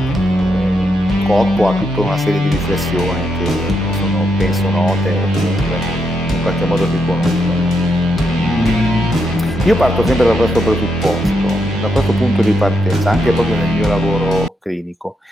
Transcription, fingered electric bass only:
0.15 F#2
1.10 G2
2.52 E1
3.70 G1
5.58 E1
7.23 F1
8.18 E1
8.66 A#1
9.12 E1
9.35 E1
9.60 F1
10.07 E1
11.25 G1
13.14 E1

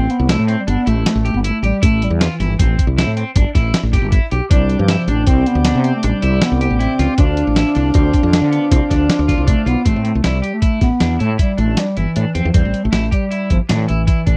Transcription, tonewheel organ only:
4.49 C3 D4 G4 D5
7.18 D3 C4 F4 D5

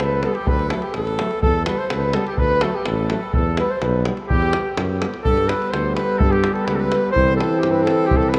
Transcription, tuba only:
0.00 C#2
0.47 D2
0.94 A1
1.43 E2
1.91 C#2
2.38 D2
2.86 A1
3.35 E2
3.82 B1
4.29 E2
4.77 F#2
5.26 G2
5.73 D2
6.21 G2
6.68 C#2
7.16 C2
7.63 G2
8.11 C2

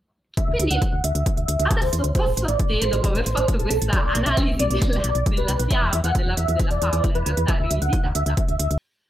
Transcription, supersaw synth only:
0.37 E5
0.71 F#5
1.04 E5
1.37 E5
1.82 C5
2.15 C5
2.48 D5
2.82 C5
3.15 C5
3.59 A4
3.93 D5
4.26 E5
4.59 D5
4.93 D5
5.37 B4
5.71 E5
6.04 F#5
6.37 E5
6.71 D5
7.15 B4
7.48 E5
7.82 F#5
8.15 E5
8.48 E5

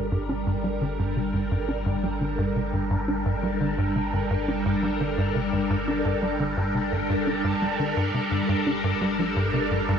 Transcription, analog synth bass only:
0.12 G2
0.29 D4
0.47 G2
0.64 G3
0.81 D3
0.99 G2
1.16 C3
1.34 G2
1.51 G2
1.69 D4
1.86 G2
2.04 G3
2.21 D3
2.38 G2
2.56 C3
2.73 G2
2.91 G2
3.08 D4
3.26 G2
3.43 G3
3.61 D3
3.78 G2
3.96 C3
4.13 G2
4.31 G2
4.48 D4
4.66 G2
4.83 G3
5.01 D3
5.18 G2
5.35 C3
5.53 G2
5.70 G2
5.88 D4
6.05 G2
6.22 G3
6.40 D3
6.57 G2
6.75 C3
6.92 G2
7.10 G2
7.27 D4
7.44 G2
7.62 G3
7.79 D3
7.97 G2
8.14 C3
8.31 G2
8.49 G2
8.67 D4
8.84 G2
9.01 G3
9.19 F3
9.36 G2
9.54 C3
9.71 G2
9.89 G2

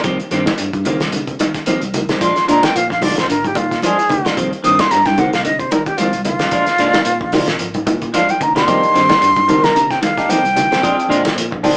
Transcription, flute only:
2.23 C6
2.50 A#5
2.65 G5
2.76 F5
2.92 F5
3.03 D5
3.19 C5
3.30 A#4
3.47 G4
3.57 F4
3.85 G#4
4.65 D#6
4.80 C6
4.91 A#5
5.06 G5
5.19 F#5
5.33 F5
5.45 D#5
5.59 C5
5.71 A#4
5.86 G4
5.97 F4
6.25 F4
8.15 F5
8.31 G5
8.43 A#5
8.56 C6
9.64 A#5
9.91 G5
10.03 F5
10.30 G5

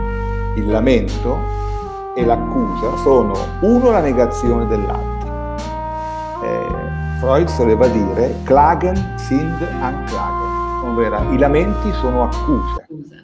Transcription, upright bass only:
Already playing: G1
1.82 muted upright bass stroke
2.21 F1
4.45 A#1
6.70 D#2
8.56 D2
8.95 A#1
11.19 A#1

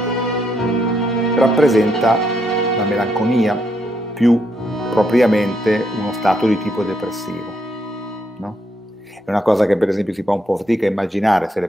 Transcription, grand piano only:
Already playing: B1 F#4 B4
0.06 G#4
0.33 F#4
0.58 B1
0.86 F#4
1.16 A#4
1.47 F#4
1.80 A#4
2.11 F#4
2.47 A#4
2.80 F#4
3.13 A#4
3.49 F#4
3.84 G#4
4.22 F#4
4.58 B1
4.65 B2
4.71 D#4
4.79 F#4
4.86 B4
4.93 F#5

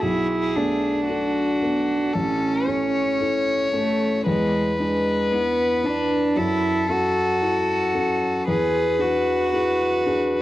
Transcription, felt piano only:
0.02 B1
0.56 A3 B3
1.09 D4 A4
1.62 B3 A4
2.15 A1
2.67 C#4 A4
3.20 E4 A4
3.73 C#4 A4
4.26 E2
4.80 D4 B4
5.32 E4 B4
5.84 D4 B4
6.36 F#2
6.89 C#4 A4
7.42 E4 A4
7.94 C#4 A4
8.48 E2
8.99 D4 G#4
9.53 E4 G#4
10.06 D4 G#4

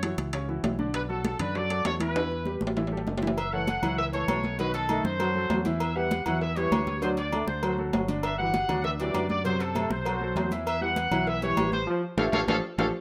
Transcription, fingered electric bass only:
Already playing: F#2
0.18 C#2
0.63 B1
1.39 F#2
1.85 E2
2.61 A1
3.07 F#1
3.82 C#2
4.28 B1
5.04 F#2
5.50 E2
6.26 E2
6.71 D2
7.47 D2
7.93 G1
8.69 D2
9.14 F#2
9.90 B1
10.35 E2
11.11 B1
11.57 A1
12.17 A1
12.32 A1
12.47 A1
12.78 A1

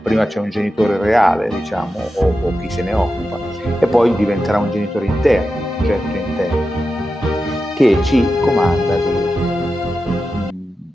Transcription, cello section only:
0.08 D#2
0.56 D#2
0.79 D#2
1.03 D#2
1.27 D#2
1.51 D#2
1.74 D#2
1.99 D#2
2.22 F2
2.46 F2
2.70 F2
2.93 F2
3.17 F2
3.41 F2
3.65 F2
3.89 F2
4.13 F2
4.37 F2
4.60 F2
5.08 D#2
5.31 D#2
5.55 D#2
5.79 D#2
6.03 D#2
6.27 D#2
6.51 D#2
6.75 D#2
6.98 D#2
7.22 D#2
7.46 D#2
7.94 F2
8.17 F2
8.41 F2
8.65 F2
8.89 F2
9.13 F2
9.37 F2
9.61 F2
9.85 F2
10.08 F2
10.32 F2

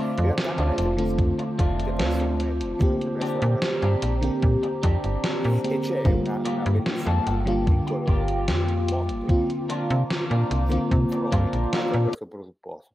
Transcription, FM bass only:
0.18 F2
0.58 D2
0.78 F1
1.19 F2
1.59 F1
2.00 D2
2.61 F1
3.42 A#2
3.82 G2
4.03 A#1
4.43 A#2
4.83 F2
5.04 G1
5.45 A#2
6.05 G1
6.66 G2
7.07 F2
7.27 G1
7.67 G2
8.08 G1
8.48 F2
9.10 G1
9.91 C3
10.31 A#2
10.51 C2
10.92 C3
11.32 G2
11.53 A#1
11.94 A#2

